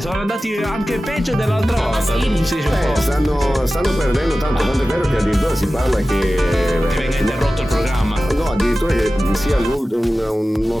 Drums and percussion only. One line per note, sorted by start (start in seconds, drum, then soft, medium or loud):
1.18 high tom medium
1.33 mid tom medium
1.47 mid tom loud
1.63 floor tom medium
1.77 kick loud
1.77 shaker medium
1.93 shaker medium
2.22 cross-stick loud
2.22 shaker medium
2.37 shaker medium
2.52 shaker soft
2.66 cross-stick loud
2.66 mid tom medium
2.66 shaker medium
2.82 shaker medium
2.96 shaker medium
3.12 shaker medium
3.25 kick medium
3.41 shaker medium
3.55 kick loud
3.55 cross-stick loud
3.55 shaker medium
3.71 shaker medium
3.85 cross-stick medium
3.85 open hi-hat medium
4.01 shaker medium
4.15 kick loud
4.15 shaker medium
4.30 shaker medium
4.60 cross-stick loud
4.60 shaker medium
4.74 kick medium
4.74 shaker medium
4.89 shaker soft
5.04 mid tom medium
5.04 shaker medium
5.19 shaker medium
5.33 kick loud
5.33 shaker medium
5.49 shaker medium
5.63 kick medium
5.63 cross-stick loud
5.79 shaker medium
5.92 cross-stick loud
5.92 shaker medium
6.08 shaker medium
6.22 cross-stick medium
6.22 open hi-hat medium
6.38 shaker medium
6.52 kick loud
6.52 shaker medium
6.68 shaker medium
6.97 cross-stick loud
6.97 shaker medium
7.12 shaker medium
7.27 shaker medium
7.41 cross-stick loud
7.41 mid tom medium
7.41 shaker medium
7.57 shaker medium
7.71 shaker medium
7.86 shaker medium
8.00 kick medium
8.16 shaker medium
8.30 kick loud
8.30 cross-stick loud
8.30 shaker medium
8.46 shaker medium
8.60 cross-stick medium
8.60 open hi-hat medium
8.76 shaker medium
8.90 kick loud
8.90 shaker medium
9.05 shaker medium
9.19 shaker medium
9.35 cross-stick loud
9.35 shaker medium
9.49 kick loud
9.49 shaker medium
9.64 shaker medium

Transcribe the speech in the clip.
sono andati anche peggio dell'altra volta. Sì, sì, un Eh, po'. Stanno, stanno perdendo tanto, tanto è vero che addirittura si parla che... Che venga interrotto il programma. No, addirittura che sia uno